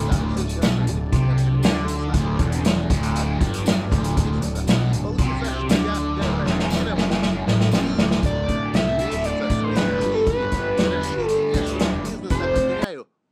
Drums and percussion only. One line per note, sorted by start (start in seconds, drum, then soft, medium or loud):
0.12 kick loud
0.12 closed hi-hat medium
0.37 closed hi-hat medium
0.49 closed hi-hat medium
0.62 snare loud
0.62 closed hi-hat medium
0.62 tambourine medium
0.87 closed hi-hat medium
1.13 kick medium
1.13 closed hi-hat medium
1.38 closed hi-hat medium
1.63 snare loud
1.63 closed hi-hat medium
1.63 tambourine medium
1.88 closed hi-hat medium
2.14 kick loud
2.14 closed hi-hat medium
2.39 kick medium
2.39 closed hi-hat medium
2.52 closed hi-hat medium
2.65 snare loud
2.65 closed hi-hat medium
2.65 tambourine medium
2.90 kick loud
2.90 closed hi-hat medium
3.03 closed hi-hat medium
3.16 closed hi-hat medium
3.41 kick loud
3.41 closed hi-hat medium
3.54 closed hi-hat medium
3.66 snare loud
3.66 closed hi-hat medium
3.66 tambourine medium
3.92 kick medium
3.92 closed hi-hat medium
4.04 closed hi-hat medium
4.17 kick medium
4.17 closed hi-hat medium
4.42 closed hi-hat medium
4.55 closed hi-hat medium
4.67 snare loud
4.67 closed hi-hat medium
4.67 tambourine medium
4.93 closed hi-hat medium
5.18 kick loud
5.18 closed hi-hat medium
5.44 closed hi-hat medium
5.69 snare loud
5.69 closed hi-hat medium
5.69 tambourine medium
5.95 closed hi-hat medium
6.21 snare medium
6.46 snare medium
6.59 snare medium
6.70 snare medium
6.70 tambourine medium
6.98 snare medium
7.10 snare medium
7.22 snare medium
7.48 snare medium
7.60 snare medium
7.71 snare medium
7.71 tambourine medium
7.99 snare medium
8.11 snare medium
8.23 kick medium
8.23 closed hi-hat medium
8.48 kick medium
8.48 closed hi-hat medium
8.74 snare loud
8.74 closed hi-hat medium
8.99 closed hi-hat medium
9.12 closed hi-hat medium
9.24 closed hi-hat medium
9.50 kick medium
9.50 closed hi-hat medium
9.75 snare medium
9.75 closed hi-hat medium
10.01 closed hi-hat medium
10.27 kick loud
10.27 closed hi-hat medium
10.52 kick medium
10.52 snare soft
10.52 closed hi-hat medium
10.78 snare medium
10.78 closed hi-hat medium
11.03 closed hi-hat medium
11.29 closed hi-hat medium
11.54 kick medium
11.54 closed hi-hat medium
11.66 closed hi-hat medium
11.80 snare loud
11.80 closed hi-hat medium
12.05 closed hi-hat medium
12.30 kick medium
12.30 closed hi-hat medium
12.56 kick medium
12.56 closed hi-hat medium